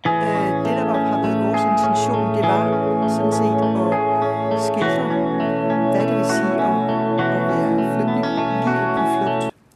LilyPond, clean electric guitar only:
\new Staff \with { instrumentName = "Clean electric guitar" } { \time 4/4 \key a \major \tempo 4 = 101 <e gis'>8 cis'8 a8 cis'8 a8 gis'8 cis'8 a8 | <e gis'>8 cis'8 a8 cis'8 a8 gis'8 cis'8 a8 | <e fis'>8 cis'8 a8 cis'8 a8 fis'8 cis'8 a8 | <e fis'>8 cis'8 a8 b16 cis'16 a8 fis'8 cis'8 a8 | }